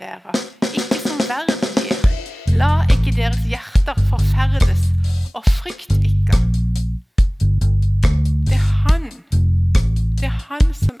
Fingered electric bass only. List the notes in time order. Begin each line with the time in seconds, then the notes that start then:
2.47 F1
2.90 A1
3.97 G1
4.18 G1
4.61 F1
5.90 G1
6.33 A#1
7.41 G1
7.61 G1
8.04 D2
8.47 G1
9.32 F1
9.75 A1
10.82 G1